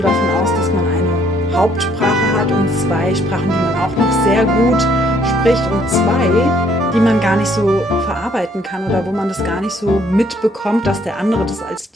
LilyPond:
<<
  \new Staff \with { instrumentName = "Bandoneon" } { \time 4/4 \key f \major \tempo 4 = 122 <c'' c'''>8. <bes' bes''>16 <a' a''>8 r4. <f' f''>8 <g' g''>8 | <b' b''>8. <a' a''>16 <g' g''>8 r4. <e' e''>8 <f' f''>8 | <a' a''>8. <g' g''>16 <f' f''>8 <e' e''>4 <g' g''>8 <e' e''>8 <d' d''>16 <e' e''>16 | <f' f''>8 <g' g''>16 <f' f''>8. <e' e''>16 <d' d''>16 <cis' cis''>4. d''8~ |
\key d \minor d''8 f''4 g''4 e''4 d''8 | cis''8 bes'8 a'8 bes'4 d''8 bes'8 a'8 | }
  \new Staff \with { instrumentName = "String section" } { \time 4/4 \key f \major <a d' f'>1 | <b d' g'>1 | <bes c' e'>1 | <a c' f'>2 <a cis' g'>2 |
\key d \minor r1 | r1 | }
  \new Staff \with { instrumentName = "Nylon-string guitar" } { \time 4/4 \key f \major <d a c' f'>1 | <b, d g b g'>1 | <c e bes c' e'>1 | <c f a c' f'>2 r2 |
\key d \minor <d a d' f'>8 r4. <d g bes d' a'>8 r8 <d g bes d' a'>8 r8 | <d a d' f'>8 r4. <d g bes d' g'>8 r8 <d g bes d' g'>8 r8 | }
  \new Staff \with { instrumentName = "Double bass" } { \clef bass \time 4/4 \key f \major f,1 | g,,1 | c,1 | f,2 a,,2 |
\key d \minor d,8 r4. g,,8 r8 d,8 r8 | d,8 r4. g,,8 r8 d,8 r8 | }
>>